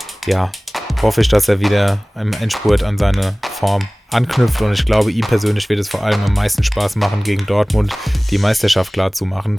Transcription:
0.00 closed hi-hat
0.09 open hi-hat
0.23 finger snap, closed hi-hat
0.31 closed hi-hat
0.54 open hi-hat
0.68 closed hi-hat
0.76 clap, closed hi-hat
0.90 kick
0.98 clap, open hi-hat
1.21 kick
1.35 finger snap
1.43 open hi-hat
1.66 clap
1.88 open hi-hat
2.33 finger snap, open hi-hat
2.55 clap
2.69 kick
2.77 open hi-hat
3.00 kick
3.14 finger snap
3.22 open hi-hat
3.45 clap
3.67 open hi-hat
3.81 finger snap
4.12 open hi-hat
4.34 clap
4.48 kick
4.57 clap, open hi-hat
4.79 kick
4.93 finger snap
5.01 open hi-hat
5.24 clap
5.46 open hi-hat
5.91 finger snap, open hi-hat
6.13 clap
6.27 kick
6.36 open hi-hat
6.58 kick
6.72 finger snap
6.80 open hi-hat
7.03 clap
7.25 open hi-hat
7.39 finger snap
7.70 kick, open hi-hat
7.92 clap
8.06 kick
8.15 kick, crash

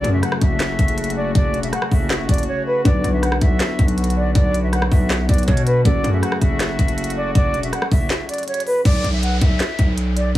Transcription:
Already playing: C#3 F#3 A3 F#4 A4 D5
0.04 F#2, closed hi-hat
0.13 E5
0.23 F#5, cross-stick, closed hi-hat
0.32 cross-stick
0.41 F#1 E5, kick, closed hi-hat
0.60 snare, clap, closed hi-hat
0.79 F#1, kick, closed hi-hat
0.88 closed hi-hat
0.98 closed hi-hat
1.04 closed hi-hat
1.10 closed hi-hat
1.17 D5
1.35 F#1 D5, kick, closed hi-hat
1.54 E1, closed hi-hat
1.63 E5, closed hi-hat
1.73 F#5, cross-stick, closed hi-hat
1.82 cross-stick
1.91 F#1 E5, kick, open hi-hat
2.10 snare, clap
2.29 F#1 D5, kick, closed hi-hat
2.34 closed hi-hat
2.38 closed hi-hat
2.43 closed hi-hat
2.48 C#5
2.67 B4
2.84 B1 D3 F#3 B3 F#4 B4 D5, kick, closed hi-hat
3.04 B1, closed hi-hat
3.13 E5
3.23 F#5, cross-stick, closed hi-hat
3.32 cross-stick
3.41 B1 E5, kick, closed hi-hat
3.60 snare, clap, closed hi-hat
3.79 B1, kick, closed hi-hat
3.88 closed hi-hat
3.98 closed hi-hat
4.04 closed hi-hat
4.10 closed hi-hat
4.16 D5
4.35 B1 D5, kick, closed hi-hat
4.54 closed hi-hat
4.64 E5
4.73 F#5, cross-stick, closed hi-hat
4.82 cross-stick
4.92 B1 E5, kick, open hi-hat
5.10 snare, clap
5.29 B1 D5, kick, closed hi-hat
5.34 closed hi-hat
5.38 closed hi-hat
5.43 closed hi-hat
5.48 B2 C#5, kick, closed hi-hat
5.57 closed hi-hat
5.66 B4, closed hi-hat
5.84 F#1 C#3 F#3 A3 F#4 A4 D5, kick, closed hi-hat
6.04 F#2, closed hi-hat
6.13 E5
6.23 F#5, cross-stick, closed hi-hat
6.32 cross-stick
6.41 F#1 E5, kick, closed hi-hat
6.60 snare, clap, closed hi-hat
6.79 F#1, kick, closed hi-hat
6.88 closed hi-hat
6.98 closed hi-hat
7.04 closed hi-hat
7.10 closed hi-hat
7.17 D5
7.35 F#1 D5, kick, closed hi-hat
7.54 E1, closed hi-hat
7.63 E5, closed hi-hat
7.73 F#5, cross-stick, closed hi-hat
7.82 cross-stick
7.91 F#1 E5, kick, open hi-hat
8.10 snare, clap
8.29 D5, closed hi-hat
8.34 closed hi-hat
8.38 closed hi-hat
8.43 closed hi-hat
8.48 C#5, closed hi-hat
8.54 closed hi-hat
8.60 closed hi-hat
8.67 B4, open hi-hat
8.85 B1 D5, kick, closed hi-hat, crash, downlifter
9.04 B1, closed hi-hat
9.13 E5
9.22 F#5, closed hi-hat
9.41 B1 E5, kick, closed hi-hat
9.60 snare, clap, closed hi-hat
9.79 B1, kick, closed hi-hat
9.98 closed hi-hat
10.17 D5, closed hi-hat

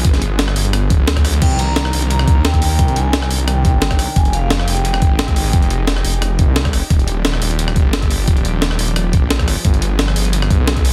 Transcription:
Already playing: F3 B3 G#4
0.05 G1, kick, closed hi-hat
0.14 snare, closed hi-hat
0.22 closed hi-hat
0.39 snare, closed hi-hat
0.48 cross-stick
0.56 G1, open hi-hat
0.65 closed hi-hat
0.73 cross-stick, closed hi-hat
0.90 D1, kick, closed hi-hat
1.00 D2
1.08 snare, closed hi-hat
1.17 kick, cross-stick, closed hi-hat
1.25 cross-stick, open hi-hat
1.34 closed hi-hat
1.42 C2 D#3 D4 A#4 G5, kick, closed hi-hat, crash
1.51 closed hi-hat
1.59 A#5, closed hi-hat
1.76 snare, closed hi-hat
1.85 cross-stick
1.93 C2, open hi-hat
2.02 closed hi-hat
2.10 A#5, closed hi-hat
2.19 cross-stick
2.28 kick, closed hi-hat
2.37 D#2
2.45 G5, snare, closed hi-hat
2.54 kick, closed hi-hat
2.62 open hi-hat
2.79 C2 G5, kick, closed hi-hat
2.88 closed hi-hat
2.96 G#5, closed hi-hat
3.13 snare, closed hi-hat
3.22 cross-stick
3.30 C2, open hi-hat
3.40 closed hi-hat
3.48 G5, cross-stick, closed hi-hat
3.65 kick, closed hi-hat
3.74 G1
3.82 snare, closed hi-hat
3.91 kick, cross-stick, closed hi-hat
3.99 C2, cross-stick, open hi-hat
4.16 F1 D#4 G4 G#4 G#5, kick, closed hi-hat
4.25 closed hi-hat
4.33 F5, closed hi-hat
4.50 snare, closed hi-hat
4.60 cross-stick
4.68 F1 G5, open hi-hat
4.77 closed hi-hat
4.85 closed hi-hat
4.94 cross-stick
5.02 kick, closed hi-hat
5.11 G#1
5.19 snare, closed hi-hat
5.28 kick, closed hi-hat
5.36 open hi-hat
5.53 F1, kick, closed hi-hat
5.62 closed hi-hat
5.70 closed hi-hat
5.87 snare, closed hi-hat
5.97 cross-stick
6.05 F1, open hi-hat
6.14 closed hi-hat
6.22 cross-stick, closed hi-hat
6.39 kick, closed hi-hat
6.48 C2
6.56 snare, closed hi-hat
6.65 kick, cross-stick, closed hi-hat
6.73 F1, cross-stick, open hi-hat
6.90 D#1 F3 D4 G4, kick, closed hi-hat
6.99 closed hi-hat
7.08 closed hi-hat
7.25 snare, closed hi-hat
7.34 cross-stick
7.42 D#1, open hi-hat
7.51 closed hi-hat
7.59 closed hi-hat
7.68 cross-stick
7.76 kick, closed hi-hat
7.85 G1
7.93 snare, closed hi-hat
8.02 kick, closed hi-hat
8.11 open hi-hat
8.28 D#1, kick, closed hi-hat
8.37 closed hi-hat
8.45 closed hi-hat
8.62 snare, closed hi-hat
8.71 cross-stick
8.79 D#1, open hi-hat
8.88 closed hi-hat
8.96 cross-stick, closed hi-hat
9.13 kick, closed hi-hat
9.22 A#1
9.30 snare, closed hi-hat
9.39 kick, cross-stick, closed hi-hat
9.47 G1 B3 G#4, cross-stick, open hi-hat
9.65 G1, kick, closed hi-hat
9.74 closed hi-hat
9.82 closed hi-hat
9.99 snare, closed hi-hat
10.08 cross-stick
10.16 G1, open hi-hat
10.25 closed hi-hat
10.33 closed hi-hat
10.42 cross-stick
10.50 kick, closed hi-hat
10.60 B1
10.67 snare, closed hi-hat
10.77 kick, closed hi-hat
10.85 open hi-hat

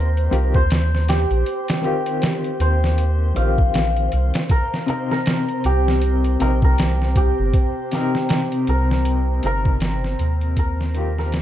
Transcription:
Already playing: D#2 D#3 C4 F4 G4 A#4 C5
0.17 closed hi-hat
0.31 C2 D#3 C4 F4 G4, closed hi-hat
0.54 D#2 C5, kick
0.70 snare, closed hi-hat
0.95 snare
1.09 G4, snare, closed hi-hat
1.30 A#1, closed hi-hat
1.46 closed hi-hat
1.68 snare, closed hi-hat
1.81 D#3 C4 F4 G4, closed hi-hat
2.06 closed hi-hat
2.22 snare, closed hi-hat
2.44 closed hi-hat
2.60 D#2 C5, closed hi-hat
2.84 snare
2.98 closed hi-hat
3.34 A#1 D#3 C4 F4 G4 F5, closed hi-hat
3.58 kick
3.74 snare, closed hi-hat
3.97 closed hi-hat
4.12 C2, closed hi-hat
4.34 snare, closed hi-hat
4.50 C4 A#4 C5, kick, closed hi-hat
4.74 snare
4.86 C3 C4 D#4 A#4, closed hi-hat
5.11 A#4, snare
5.26 snare, closed hi-hat
5.48 closed hi-hat
5.64 C2 G4, closed hi-hat
5.88 snare
6.02 closed hi-hat
6.24 closed hi-hat
6.39 A#1 C3 C4 D#4 A#4, closed hi-hat
6.62 C2 A#4, kick
6.78 snare, closed hi-hat
7.02 snare
7.16 G4, kick, closed hi-hat
7.39 G1
7.53 kick, closed hi-hat
7.91 C3 C4 D#4 A#4, snare, closed hi-hat
8.15 snare
8.29 snare, closed hi-hat
8.52 closed hi-hat
8.67 C2 A#4, closed hi-hat
8.91 snare
9.05 closed hi-hat
9.43 G1 C3 C4 D#4 A#4, closed hi-hat
9.65 kick
9.80 snare, closed hi-hat
10.04 snare
10.19 D#2, closed hi-hat
10.41 closed hi-hat
10.57 A#4, kick, closed hi-hat
10.81 snare
10.94 D#3 C4 F4 G4, closed hi-hat
11.19 A#4, snare
11.32 snare, closed hi-hat

